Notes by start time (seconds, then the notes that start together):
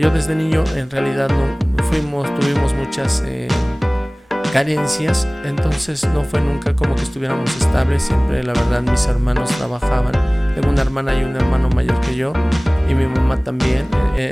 0.03 G#3 C4 F4 C5, kick
0.52 G#3 C4 F4 C5, kick
0.66 snare
0.97 G#3 C4 F4 C5
1.29 F3 A#3 D4 A#4, kick
1.61 kick
1.78 F3 A#3 D4 A#4, kick, cross-stick
1.92 snare
2.24 F3 A#3 D4 A#4
2.42 snare
2.55 G3 A#3 D#4 A#4, kick
3.04 G3 A#3 D#4 A#4, kick
3.50 G3 A#3 D#4 A#4, kick, snare
3.82 G3 B3 D4 B4, kick
4.31 G3 B3 D4 B4, cross-stick
4.45 snare
4.76 G3 B3 D4 B4
5.08 G#3 C4 F4 C5, kick
5.57 G#3 C4 F4 C5, kick
5.72 snare
6.03 G#3 C4 F4 C5, kick
6.34 F3 A#3 D4 A#4, kick
6.66 kick
6.84 F3 A#3 D4 A#4, kick, cross-stick
6.97 snare
7.29 F3 A#3 D4 A#4
7.47 snare
7.61 D#2 G3 A#3 D#4 A#4, kick
8.10 C2 G3 A#3 D#4 A#4, kick
8.56 A#1 G3 A#3 D#4 A#4, kick, snare
8.87 G1 G3 B3 D4 B4, kick
9.36 G3 B3 D4 B4, cross-stick
9.50 snare
9.82 G1 G3 B3 D4 B4
10.13 G#1 G#3 C4 F4 C5, kick
10.63 G1 G#3 C4 F4 C5, kick
10.77 snare
11.08 F1 G#3 C4 F4 C5
11.40 A#1 F3 A#3 D4 A#4, kick
11.71 kick
11.89 F3 A#3 D4 A#4, kick, cross-stick
12.03 snare
12.34 D2 F3 A#3 D4 A#4
12.53 snare
12.66 D#2 G3 A#3 D#4 A#4, kick
13.15 C2 G3 A#3 D#4 A#4, kick
13.61 A#1 G3 A#3 D#4 A#4, kick, snare
13.92 G1 G3 B3 D4 B4, kick